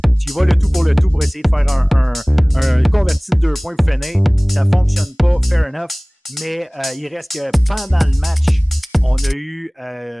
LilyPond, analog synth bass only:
\new Staff \with { instrumentName = "Analog synth bass" } { \clef bass \time 4/4 \key e \dorian \tempo 4 = 128 b,,16 r8 d,2 r16 fis,,4 | b,,16 r8 d,2 r4 r16 | e,16 r8 g,2 r16 b,,4 | r1 |
b,,16 r8 d,2 r16 fis,,4 | }